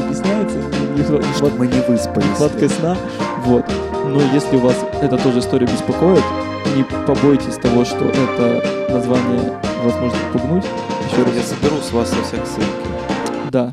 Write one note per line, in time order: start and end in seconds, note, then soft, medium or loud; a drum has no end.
0.00 0.39 C2 medium
0.00 3.65 F3 medium
0.00 0.23 A3 medium
0.00 1.70 A3 medium
0.00 0.23 C4 medium
0.00 3.66 C4 medium
0.00 0.23 F4 medium
0.00 1.70 F4 medium
0.00 0.24 C5 medium
0.23 0.33 F4 medium
0.23 0.33 A4 medium
0.23 0.49 C5 medium
0.23 0.34 C5 medium
0.23 snare loud
0.23 closed hi-hat loud
0.35 0.60 A3 medium
0.35 0.60 C4 medium
0.35 0.60 F4 medium
0.35 0.61 C5 medium
0.48 0.78 D2 medium
0.48 0.72 A4 medium
0.48 closed hi-hat medium
0.61 closed hi-hat medium
0.72 0.89 A3 medium
0.72 0.90 C4 medium
0.72 0.90 F4 medium
0.72 0.85 A4 medium
0.72 0.90 C5 medium
0.72 snare loud
0.72 closed hi-hat medium
0.97 1.08 D#2 medium
0.97 1.22 A3 medium
0.97 1.22 C4 medium
0.97 1.22 F4 medium
0.97 1.23 C5 medium
0.97 1.10 C5 medium
0.97 kick loud
0.97 closed hi-hat medium
1.11 1.21 D2 medium
1.22 1.42 C2 medium
1.22 1.32 F4 medium
1.22 1.32 A4 loud
1.22 1.49 A4 medium
1.22 1.33 C5 loud
1.22 snare loud
1.22 closed hi-hat medium
1.34 1.59 A3 medium
1.34 1.59 C4 medium
1.34 1.59 F4 medium
1.34 1.59 C5 medium
1.47 1.67 A1 medium
1.47 1.73 C5 medium
1.47 kick medium
1.47 closed hi-hat medium
1.72 1.92 A#1 loud
1.72 1.88 A#3 medium
1.72 3.68 A#3 medium
1.72 3.68 D4 medium
1.72 1.88 D4 medium
1.72 1.88 F4 medium
1.72 1.89 C5 medium
1.72 1.98 D5 loud
1.72 kick loud
1.72 snare loud
1.72 closed hi-hat medium
1.84 closed hi-hat soft
1.96 2.37 F2 medium
1.96 2.21 A#3 medium
1.96 2.21 D4 medium
1.96 2.21 F4 medium
1.96 2.22 C5 medium
1.96 2.44 F5 loud
1.96 closed hi-hat medium
2.20 2.30 D4 medium
2.20 2.31 F4 medium
2.20 2.31 C5 medium
2.20 snare loud
2.20 closed hi-hat loud
2.34 2.58 A#3 medium
2.34 2.58 D4 medium
2.34 2.59 F4 medium
2.34 2.59 C5 medium
2.46 2.66 A#1 medium
2.46 kick medium
2.46 closed hi-hat medium
2.58 closed hi-hat medium
2.68 2.86 A#3 medium
2.68 2.86 D4 medium
2.68 2.87 F4 medium
2.68 2.87 C5 medium
2.68 snare loud
2.68 closed hi-hat medium
2.83 2.93 C2 medium
2.94 3.05 A#1 medium
2.94 3.19 A#3 medium
2.94 3.19 D4 medium
2.94 3.20 F4 medium
2.94 3.20 C5 medium
2.94 kick medium
2.94 closed hi-hat medium
3.08 3.18 G#1 medium
3.08 snare soft
3.19 3.40 A#1 medium
3.19 3.29 D4 medium
3.19 3.30 F4 medium
3.19 3.30 C5 medium
3.19 3.44 D5 medium
3.19 3.43 A#5 medium
3.19 snare medium
3.19 closed hi-hat medium
3.43 3.55 D2 medium
3.43 3.91 G#4 medium
3.43 3.91 F5 medium
3.43 kick medium
3.43 closed hi-hat medium
3.67 3.90 D#2 loud
3.67 5.66 F3 medium
3.67 5.65 G3 medium
3.67 3.85 A#3 medium
3.67 5.66 A#3 medium
3.67 5.65 D#4 medium
3.67 3.85 F4 medium
3.67 3.85 G4 medium
3.67 5.39 A#4 medium
3.67 3.86 D#5 medium
3.67 5.39 A#5 loud
3.67 kick loud
3.67 snare loud
3.67 closed hi-hat medium
3.82 closed hi-hat soft
3.92 4.35 A#1 medium
3.92 4.17 A#3 medium
3.92 4.18 F4 medium
3.92 4.18 G4 medium
3.92 4.18 D#5 medium
3.92 closed hi-hat medium
4.18 4.28 A#3 medium
4.18 4.29 F4 medium
4.18 4.29 G4 medium
4.18 4.44 F5 medium
4.18 snare loud
4.18 closed hi-hat loud
4.31 4.56 A#3 medium
4.31 4.56 F4 medium
4.31 4.56 G4 medium
4.31 4.56 D#5 medium
4.44 4.75 C2 medium
4.44 4.67 D#5 medium
4.44 closed hi-hat medium
4.56 closed hi-hat medium
4.68 4.85 A#3 medium
4.68 4.85 F4 medium
4.68 4.85 G4 medium
4.68 4.94 D#5 medium
4.68 4.85 D#5 medium
4.68 snare loud
4.68 closed hi-hat medium
4.92 5.03 D2 medium
4.92 5.17 A#3 medium
4.92 5.17 F4 medium
4.92 5.18 G4 medium
4.92 5.16 F5 medium
4.92 5.18 F5 medium
4.92 kick loud
4.92 closed hi-hat medium
5.06 5.16 C2 medium
5.17 5.38 A#1 medium
5.17 5.27 A#3 medium
5.17 5.28 F4 medium
5.17 5.28 G4 medium
5.17 5.40 D#5 medium
5.17 snare loud
5.17 closed hi-hat medium
5.30 5.55 A#3 medium
5.30 5.55 F4 medium
5.30 5.55 G4 medium
5.30 5.55 D#5 medium
5.42 5.63 G1 medium
5.42 5.68 F5 medium
5.42 kick medium
5.42 closed hi-hat medium
5.66 5.88 G#1 loud
5.66 7.63 D#3 medium
5.66 9.59 C4 medium
5.66 5.84 C4 medium
5.66 7.63 D#4 medium
5.66 5.84 D#4 medium
5.66 7.63 G#4 medium
5.66 5.85 G#4 medium
5.66 7.37 C5 loud
5.66 5.85 D#5 medium
5.66 5.93 G5 loud
5.66 7.37 C6 loud
5.66 kick loud
5.66 snare loud
5.66 closed hi-hat medium
5.80 closed hi-hat medium
5.91 6.12 D#2 medium
5.91 6.16 C4 medium
5.91 6.17 D#4 medium
5.91 6.17 G#4 medium
5.91 6.17 D#5 medium
5.91 6.39 G#5 loud
5.91 closed hi-hat medium
6.16 6.37 F2 loud
6.16 6.26 D#4 medium
6.16 6.27 G#4 medium
6.16 6.27 C5 medium
6.16 snare loud
6.16 closed hi-hat loud
6.29 6.53 C4 medium
6.29 6.54 D#4 medium
6.29 6.54 G#4 medium
6.29 6.55 D#5 medium
6.40 6.72 G2 medium
6.40 closed hi-hat medium
6.65 6.83 C4 medium
6.65 6.83 D#4 medium
6.65 6.83 G#4 medium
6.65 6.83 C5 medium
6.65 snare loud
6.65 closed hi-hat medium
6.90 7.01 F2 medium
6.90 7.16 C4 medium
6.90 7.16 D#4 medium
6.90 7.16 G#4 medium
6.90 7.17 D#5 loud
6.90 kick loud
6.90 closed hi-hat medium
7.04 7.14 D#2 medium
7.15 7.36 C2 medium
7.15 7.25 D#4 medium
7.15 7.26 G#4 medium
7.15 7.26 C5 medium
7.15 snare loud
7.15 closed hi-hat medium
7.27 7.52 C4 medium
7.27 7.52 D#4 medium
7.27 7.53 G#4 medium
7.27 7.53 C5 loud
7.39 7.61 A#1 medium
7.39 kick medium
7.39 closed hi-hat medium
7.65 7.86 C2 loud
7.65 9.62 D3 medium
7.65 9.62 G3 medium
7.65 7.81 C4 medium
7.65 7.81 D4 medium
7.65 9.62 D4 medium
7.65 7.82 G4 medium
7.65 9.35 D5 loud
7.65 7.82 D5 medium
7.65 7.92 F5 loud
7.65 9.35 D6 loud
7.65 kick loud
7.65 snare loud
7.65 closed hi-hat medium
7.77 closed hi-hat medium
7.89 8.31 G1 medium
7.89 8.14 C4 medium
7.89 8.14 D4 medium
7.89 8.15 G4 medium
7.89 8.15 D5 medium
7.89 8.37 G5 loud
7.89 closed hi-hat medium
8.13 8.24 D4 medium
8.13 8.25 G4 medium
8.13 8.25 C5 loud
8.13 snare loud
8.13 closed hi-hat loud
8.26 8.51 C4 medium
8.26 8.52 D4 medium
8.26 8.52 G4 medium
8.26 8.52 D5 medium
8.40 8.70 G#1 medium
8.40 8.91 D5 medium
8.40 closed hi-hat medium
8.63 8.80 C4 medium
8.63 8.80 D4 medium
8.63 8.80 G4 medium
8.63 8.80 D5 medium
8.63 snare loud
8.63 closed hi-hat medium
8.87 8.99 A#1 medium
8.87 9.13 C4 medium
8.87 9.13 D4 medium
8.87 9.13 G4 medium
8.87 9.14 D5 medium
8.87 9.15 F5 loud
8.87 kick loud
8.87 closed hi-hat medium
9.02 9.12 G#1 medium
9.02 snare soft
9.13 9.34 G1 medium
9.13 9.23 D4 medium
9.13 9.24 G4 medium
9.13 9.24 C5 medium
9.13 9.40 G5 loud
9.13 snare loud
9.13 closed hi-hat loud
9.24 9.50 C4 medium
9.24 9.50 D4 medium
9.24 9.50 G4 medium
9.24 9.51 D5 medium
9.38 9.59 G#1 medium
9.38 9.65 F5 medium
9.38 kick loud
9.38 closed hi-hat medium
9.63 9.84 A#1 loud
9.63 10.62 D#3 medium
9.63 11.60 F3 medium
9.63 9.79 A#3 medium
9.63 11.59 A#3 medium
9.63 9.80 D#4 medium
9.63 10.62 D#4 medium
9.63 9.80 F4 medium
9.63 10.37 C5 medium
9.63 10.40 D#5 medium
9.63 9.80 D#5 medium
9.63 10.36 C6 loud
9.63 kick loud
9.63 snare loud
9.63 closed hi-hat medium
9.87 10.29 F2 medium
9.87 10.12 A#3 medium
9.87 10.12 D#4 medium
9.87 10.13 F4 medium
9.87 10.13 D#5 medium
9.87 closed hi-hat medium
10.13 10.22 D#4 medium
10.13 10.23 F4 loud
10.13 10.23 A#4 medium
10.13 snare loud
10.13 closed hi-hat loud
10.24 10.49 A#3 medium
10.24 10.50 D#4 medium
10.24 10.50 F4 medium
10.24 10.50 D#5 medium
10.38 10.58 F2 medium
10.38 10.84 F5 medium
10.38 kick medium
10.38 closed hi-hat medium
10.60 10.73 A#1 loud
10.60 10.79 A#3 medium
10.60 10.79 D4 medium
10.60 10.79 F4 medium
10.60 11.35 A#4 medium
10.60 10.79 C5 medium
10.60 11.34 A#5 loud
10.60 snare medium
10.65 11.61 D3 medium
10.65 11.61 C4 medium
10.75 10.85 G#1 medium
10.75 snare medium
10.89 11.13 A#3 medium
10.89 11.13 D4 medium
10.89 11.13 F4 medium
10.89 11.13 C5 medium
10.89 snare medium
11.00 11.10 G1 medium
11.00 snare medium
11.11 11.21 C4 loud
11.11 11.21 D4 loud
11.11 11.22 A#4 loud
11.11 muted fingered electric bass stroke soft
11.11 snare medium
11.25 11.35 A#1 loud
11.25 11.49 A#3 loud
11.25 11.49 D4 medium
11.25 11.49 F4 medium
11.25 11.50 C5 medium
11.25 snare medium
11.38 11.58 A#2 loud
11.38 snare loud
11.51 snare medium
11.61 11.82 A#1 loud
11.61 13.50 D3 medium
11.61 13.50 F3 medium
11.61 11.86 A#3 medium
11.61 13.50 A#3 medium
11.61 13.50 C4 medium
11.61 11.86 C4 medium
11.61 13.50 D4 medium
11.61 11.87 D4 medium
11.61 11.87 F4 medium
11.61 13.50 C5 medium
11.61 11.87 C5 medium
11.61 13.50 F5 medium
11.61 kick loud
11.61 snare loud
11.61 crash loud
11.87 12.27 F2 medium
11.87 ride medium
11.99 12.23 A#3 medium
11.99 12.23 C4 medium
11.99 12.23 D4 medium
11.99 12.23 F4 medium
11.99 12.24 C5 medium
12.10 12.20 C4 medium
12.10 12.21 D4 medium
12.10 12.21 A#4 loud
12.10 snare loud
12.10 ride medium
12.36 12.66 C2 loud
12.36 12.52 A#3 medium
12.36 12.52 C4 medium
12.36 12.52 D4 medium
12.36 12.52 F4 medium
12.36 12.53 C5 loud
12.36 kick medium
12.36 ride medium
12.49 ride soft
12.60 13.01 A#3 medium
12.60 13.01 C4 medium
12.60 12.67 C#4 medium
12.60 13.02 F4 medium
12.60 13.02 C5 medium
12.60 kick loud
12.60 snare loud
12.60 ride medium
12.68 13.04 D4 medium
12.85 12.95 D2 medium
12.85 kick loud
12.85 ride medium
12.98 13.08 C2 medium
12.98 snare soft
13.09 13.35 A#1 medium
13.09 13.19 C4 medium
13.09 13.19 D4 medium
13.09 13.20 A#4 loud
13.09 snare loud
13.09 ride medium
13.23 13.47 A#3 medium
13.23 13.47 C4 medium
13.23 13.47 D4 medium
13.23 13.48 F4 medium
13.23 13.48 G#4 medium
13.33 13.50 G#1 medium
13.33 ride medium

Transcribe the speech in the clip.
объясняется. Не, не, не Что хват- мы не выспались. нехваткой Лёш. сна. Вот. Но если у вас эта тоже история беспокоит, не побойтесь того, что это название вас может отпугнуть. Еще Я, раз. я соберу с вас со всех ссылки. Да.